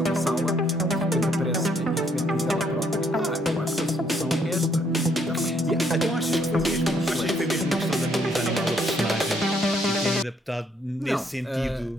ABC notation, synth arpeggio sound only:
X:1
M:4/4
L:1/16
Q:1/4=141
K:none
V:1 name="Synth arpeggio sound" clef=bass
G, G, G z G, G z ^F, G, G, A G, G, z F, G, | z B, A z2 G z G, G, z2 A, z A, z2 | E, E, E z E, E z ^D, E, E, F E, E, z D, E, | z ^G, F z2 E z E, E, z2 F, z E, z2 |
G, G, G z G, G z ^F, G, G, G z G, G z F, | G, G, G z G, G, G z G, G, G, G, G, G, G, G, |]